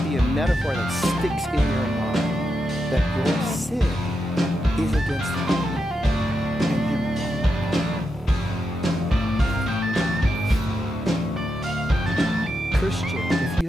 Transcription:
0.00 0.16 F1 medium
0.00 0.18 F2 loud
0.19 0.45 A1 medium
0.19 0.46 A2 medium
0.19 kick loud
0.46 0.73 D1 medium
0.46 0.69 D2 medium
0.46 0.60 A5 loud
0.46 kick medium
0.46 open hi-hat soft
0.61 0.75 G5 medium
0.74 1.01 F1 medium
0.74 1.01 F2 medium
0.74 0.90 F5 medium
0.90 1.02 D5 medium
1.02 1.28 C2 medium
1.02 1.29 C3 medium
1.02 1.16 C5 medium
1.02 snare loud
1.02 open hi-hat soft
1.18 1.30 A4 medium
1.30 1.56 D1 medium
1.30 1.53 D2 medium
1.30 1.44 G4 medium
1.44 1.59 F4 medium
1.57 2.94 D1 medium
1.57 2.96 D2 medium
1.57 1.85 D4 medium
1.57 kick medium
1.57 open hi-hat soft
1.86 3.49 D4 medium
2.14 snare medium
2.14 open hi-hat soft
2.69 open hi-hat soft
2.97 3.24 F1 medium
2.97 3.24 F2 medium
2.97 kick medium
3.25 3.51 D1 medium
3.25 3.52 D2 medium
3.25 snare loud
3.25 open hi-hat medium
3.53 3.79 D1 medium
3.53 3.76 D2 medium
3.81 4.61 F1 medium
3.81 4.64 F2 loud
3.81 kick loud
3.81 open hi-hat medium
4.37 snare medium
4.37 open hi-hat soft
4.64 4.91 A1 medium
4.64 4.92 A2 medium
4.64 kick medium
4.93 5.19 D1 medium
4.93 5.15 D2 medium
4.93 5.07 A5 loud
4.93 kick medium
4.93 open hi-hat soft
5.10 5.21 G5 medium
5.19 5.47 F1 medium
5.19 5.47 F2 medium
5.19 5.34 F5 medium
5.34 5.48 D5 medium
5.34 snare soft
5.47 5.75 C2 medium
5.47 5.75 C3 loud
5.47 5.63 C5 medium
5.47 snare loud
5.47 open hi-hat soft
5.63 5.76 A4 medium
5.75 6.03 D1 medium
5.75 5.98 D2 medium
5.75 5.91 G4 medium
5.91 6.03 F4 medium
6.03 7.40 D1 medium
6.03 7.42 D2 loud
6.03 6.31 D4 loud
6.03 kick medium
6.03 open hi-hat soft
6.32 7.96 D4 medium
6.60 snare medium
6.60 open hi-hat soft
7.16 open hi-hat soft
7.44 7.70 F1 medium
7.44 7.71 F2 medium
7.44 kick loud
7.72 7.98 D1 medium
7.72 7.99 D2 medium
7.72 snare loud
7.72 open hi-hat medium
7.99 8.25 D1 medium
7.99 8.22 D2 medium
8.27 9.08 F1 medium
8.27 9.10 F2 loud
8.27 kick loud
8.27 open hi-hat soft
8.83 snare loud
8.83 open hi-hat soft
9.11 9.37 A1 medium
9.11 9.39 A2 medium
9.11 9.38 D5 loud
9.11 kick medium
9.39 9.65 C2 medium
9.39 9.66 C3 medium
9.39 9.67 F5 medium
9.39 kick medium
9.39 open hi-hat soft
9.66 9.94 A1 medium
9.66 9.93 A2 medium
9.66 9.82 G5 medium
9.82 10.22 A5 medium
9.93 10.22 D1 medium
9.93 10.21 D2 medium
9.93 snare loud
9.93 open hi-hat medium
10.22 10.49 G#1 medium
10.22 10.49 G#2 medium
10.22 10.51 D6 medium
10.22 kick loud
10.50 11.86 D1 medium
10.50 11.89 D2 loud
10.50 kick loud
10.50 open hi-hat soft
11.06 snare loud
11.06 open hi-hat soft
11.37 11.63 D5 medium
11.62 11.90 F5 medium
11.62 open hi-hat soft
11.89 12.16 F1 medium
11.89 12.16 F2 medium
11.89 12.06 G5 loud
11.89 kick medium
12.05 12.46 A5 medium
12.05 snare soft
12.16 12.44 D1 medium
12.16 12.42 D2 medium
12.16 snare loud
12.16 open hi-hat soft
12.43 12.72 D1 medium
12.43 12.67 D2 medium
12.43 12.74 D6 medium
12.72 13.54 F1 medium
12.72 13.56 F2 loud
12.72 kick loud
12.72 open hi-hat soft
13.03 13.16 D6 loud
13.16 13.31 C6 medium
13.30 13.46 A5 medium
13.30 snare loud
13.30 open hi-hat soft
13.46 13.59 G#5 medium
13.57 13.61 A2 medium

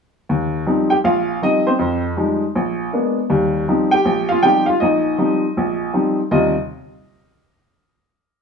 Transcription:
0.29 0.61 D#2 medium
0.66 0.92 F3 soft
0.66 0.92 G3 soft
0.66 0.92 C4 soft
0.66 0.92 D#4 medium
0.90 0.97 G4 medium
0.90 0.95 G5 medium
1.04 1.37 A#1 medium
1.04 1.40 F4 medium
1.04 1.40 F5 medium
1.42 1.67 F3 soft
1.42 1.67 G3 soft
1.42 1.67 C4 soft
1.42 1.68 D#4 soft
1.42 1.67 D#5 medium
1.67 2.02 C4 medium
1.67 2.01 C5 medium
1.79 2.12 F2 medium
2.17 2.42 F3 soft
2.17 2.42 G3 soft
2.17 2.43 G#3 soft
2.17 2.43 D#4 soft
2.55 2.88 A#1 medium
2.93 3.18 G#3 soft
2.93 3.18 A#3 soft
2.93 3.18 B3 soft
2.93 3.18 D4 soft
3.30 3.62 D#2 medium
3.30 3.62 G3 medium
3.68 3.93 F3 soft
3.68 3.94 G3 soft
3.68 3.94 C4 soft
3.68 3.94 D#4 soft
3.91 4.28 G4 medium
3.91 4.27 G5 medium
4.05 4.38 A#1 medium
4.29 4.44 F4 medium
4.29 4.43 F5 medium
4.42 4.68 F3 soft
4.42 4.68 G3 soft
4.42 4.68 C4 soft
4.42 4.69 D#4 soft
4.42 4.67 G4 medium
4.42 4.65 G5 loud
4.66 4.81 F4 medium
4.66 4.79 F5 medium
4.80 5.14 A#1 medium
4.80 5.18 D#4 medium
4.80 6.13 D#5 medium
5.18 5.44 F3 soft
5.18 5.44 G3 soft
5.18 5.44 C4 soft
5.18 5.44 D#4 soft
5.57 5.89 A#1 medium
5.94 6.19 F3 soft
5.94 6.19 G3 soft
5.94 6.19 C4 soft
5.94 6.19 D#4 soft
6.31 6.53 D#2 medium
6.31 6.53 C3 soft
6.31 6.53 G3 medium
6.31 6.53 F4 medium
6.31 6.54 D#5 medium

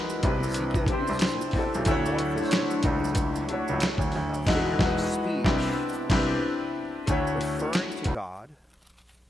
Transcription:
0.00 0.23 E3 medium
0.00 0.23 G#3 medium
0.00 0.23 D#4 medium
0.00 0.23 E4 medium
0.00 0.22 F#4 medium
0.00 0.25 F#4 medium
0.00 0.25 A#4 medium
0.00 0.26 B4 medium
0.00 0.23 D#5 medium
0.10 maracas medium
0.22 0.82 C2 loud
0.22 1.84 C3 medium
0.22 0.83 C4 medium
0.22 1.85 C4 medium
0.22 1.84 D4 medium
0.22 0.83 D4 medium
0.22 4.43 E4 medium
0.22 0.84 E4 medium
0.22 0.84 G4 medium
0.22 kick loud
0.22 closed hi-hat medium
0.27 0.85 B4 medium
0.43 maracas soft
0.54 closed hi-hat medium
0.54 maracas medium
0.74 kick medium
0.74 maracas medium
0.86 0.95 C2 soft
0.86 1.48 C4 medium
0.86 1.49 D4 medium
0.86 1.49 E4 medium
0.86 kick medium
0.86 closed hi-hat medium
0.92 1.50 G4 medium
0.92 1.51 C5 loud
1.07 1.21 C2 medium
1.07 maracas soft
1.19 finger snap medium
1.19 snare loud
1.19 closed hi-hat medium
1.19 maracas medium
1.41 maracas soft
1.51 1.61 B1 soft
1.51 1.83 C4 medium
1.51 1.84 D4 medium
1.51 kick medium
1.51 open hi-hat soft
1.56 1.85 E4 medium
1.56 1.85 G4 medium
1.56 1.86 A4 medium
1.74 1.86 B1 medium
1.74 maracas soft
1.85 2.33 D2 loud
1.85 4.45 F#3 medium
1.85 2.32 A3 loud
1.85 4.44 D4 medium
1.85 2.33 D4 loud
1.85 2.33 E4 loud
1.85 4.45 C#5 medium
1.85 kick loud
1.85 closed hi-hat medium
1.85 maracas medium
1.90 2.34 F#4 loud
1.90 2.35 C#5 loud
2.06 maracas medium
2.19 closed hi-hat medium
2.37 3.39 A3 medium
2.37 3.40 D4 medium
2.37 3.41 E4 medium
2.37 maracas soft
2.41 3.41 F#4 medium
2.41 2.45 C5 medium
2.49 3.45 C#5 medium
2.49 finger snap medium
2.49 closed hi-hat medium
2.49 maracas medium
2.53 snare loud
2.71 maracas soft
2.83 3.43 C#2 loud
2.83 kick medium
2.83 closed hi-hat medium
3.04 maracas soft
3.15 kick medium
3.15 closed hi-hat medium
3.15 maracas medium
3.35 maracas medium
3.48 4.47 A3 medium
3.48 4.47 D4 medium
3.48 4.48 E4 medium
3.48 4.48 F#4 medium
3.48 closed hi-hat medium
3.53 4.49 C#5 medium
3.68 3.81 C#2 medium
3.68 maracas medium
3.80 finger snap medium
3.80 snare loud
3.80 closed hi-hat medium
3.80 maracas medium
3.98 4.12 D2 medium
3.98 kick medium
3.98 maracas soft
4.12 4.48 D2 medium
4.12 open hi-hat soft
4.34 maracas soft
4.46 4.71 E1 loud
4.46 5.44 E3 medium
4.46 4.70 G#3 loud
4.46 5.44 G#3 medium
4.46 4.70 D#4 loud
4.46 5.44 D#4 medium
4.46 4.71 E4 loud
4.46 5.44 F#4 medium
4.46 4.72 F#4 loud
4.46 kick loud
4.46 snare medium
4.46 crash medium
4.51 4.73 B4 medium
4.79 5.03 E1 loud
4.79 5.02 G#3 loud
4.79 5.03 D#4 loud
4.79 5.03 E4 loud
4.79 5.04 F#4 loud
4.79 kick loud
4.79 snare loud
4.83 5.05 B4 loud
5.44 5.68 C2 loud
5.44 7.06 C3 medium
5.44 7.06 B3 medium
5.44 5.67 C4 medium
5.44 5.68 D4 medium
5.44 7.07 D4 medium
5.44 7.07 E4 medium
5.44 5.69 E4 medium
5.44 5.69 G4 medium
5.44 kick loud
5.44 snare loud
5.48 5.70 B4 medium
6.09 6.34 C2 loud
6.09 6.33 C4 loud
6.09 6.34 D4 loud
6.09 6.34 E4 loud
6.09 6.35 G4 loud
6.09 kick loud
6.09 snare loud
6.09 crash medium
6.14 6.36 B4 loud
7.06 7.55 D2 medium
7.06 7.53 A3 loud
7.06 7.54 D4 medium
7.06 7.54 E4 medium
7.06 7.55 F#4 medium
7.06 kick loud
7.06 closed hi-hat medium
7.06 maracas medium
7.11 7.56 C#5 loud
7.27 maracas soft
7.41 closed hi-hat medium
7.58 8.01 A3 medium
7.58 8.02 D4 medium
7.58 8.02 E4 medium
7.58 8.03 F#4 medium
7.58 maracas soft
7.62 8.03 C#5 medium
7.73 finger snap medium
7.73 snare loud
7.73 closed hi-hat medium
7.73 maracas medium
7.92 maracas soft
8.04 8.15 C#2 medium
8.04 8.15 A3 medium
8.04 8.15 D4 medium
8.04 8.15 E4 medium
8.04 8.15 F#4 medium
8.04 kick medium
8.04 closed hi-hat medium
8.09 8.15 C#5 medium

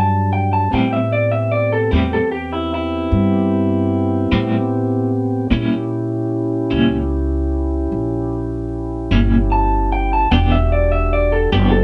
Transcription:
0.00 0.69 G2 medium
0.00 0.68 F#3 medium
0.00 0.68 G3 medium
0.00 0.68 D4 medium
0.00 0.31 A5 medium
0.33 0.52 G5 medium
0.53 0.72 A5 medium
0.71 0.96 A2 medium
0.71 1.89 A2 medium
0.71 0.97 G3 medium
0.71 5.47 B3 medium
0.71 5.47 C4 medium
0.71 0.97 C4 medium
0.71 0.97 E4 medium
0.71 5.47 G4 medium
0.71 0.92 G5 medium
0.93 1.12 E5 medium
1.12 1.32 D5 medium
1.32 1.51 E5 medium
1.51 1.71 D5 medium
1.72 1.92 A4 medium
1.91 3.08 E2 medium
1.91 2.17 A2 soft
1.91 2.17 G3 medium
1.91 2.16 C4 medium
1.91 2.16 E4 medium
1.91 2.12 G4 medium
2.13 2.31 A4 medium
2.32 2.51 G4 medium
2.53 2.72 E4 medium
2.74 5.09 E4 medium
3.12 4.28 G2 medium
4.32 5.48 A2 medium
4.32 4.57 A2 medium
4.32 4.56 G3 medium
4.32 4.56 C4 medium
4.32 4.56 E4 medium
5.50 5.75 A#2 medium
5.50 6.68 A#2 medium
5.50 5.76 G3 medium
5.50 10.28 C#4 medium
5.50 5.76 C#4 medium
5.50 10.28 E4 medium
5.50 5.76 E4 medium
5.50 10.28 G4 medium
6.71 7.88 C#2 medium
6.71 6.96 A#2 medium
6.71 6.96 G3 medium
6.71 6.96 C#4 medium
6.71 6.95 E4 medium
7.92 9.09 A#1 medium
9.11 10.28 G1 medium
9.11 9.37 A#2 medium
9.11 9.36 G3 medium
9.11 9.36 C#4 medium
9.11 9.36 E4 medium
9.52 9.91 A5 medium
9.92 10.12 G5 medium
10.13 10.31 A5 medium
10.31 11.49 E1 medium
10.31 10.56 E3 medium
10.31 10.56 B3 medium
10.31 10.57 D4 medium
10.31 11.83 D4 medium
10.31 11.83 F#4 medium
10.31 11.83 G4 medium
10.31 10.57 G4 medium
10.31 10.51 G5 medium
10.52 10.72 E5 medium
10.72 10.92 D5 medium
10.92 11.12 E5 medium
11.13 11.32 D5 medium
11.32 11.52 A4 medium
11.52 11.83 F#1 medium
11.52 11.78 E3 medium
11.52 11.78 B3 medium
11.52 11.78 D4 medium
11.52 11.71 G4 medium
11.52 11.77 G4 medium
11.71 11.83 A4 medium

